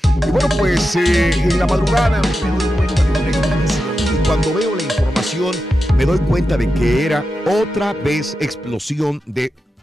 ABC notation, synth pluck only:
X:1
M:4/4
L:1/8
Q:"Swing 16ths" 1/4=164
K:G#m
V:1 name="Synth pluck"
G F G d G g c g | d G A G G F G d | G g c g d G A G | z8 |
G z6 z | z8 |]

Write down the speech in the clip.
Y bueno, pues eh, en la madrugada me doy cuenta de una explosión y cuando veo la información me doy cuenta de que era otra vez explosión de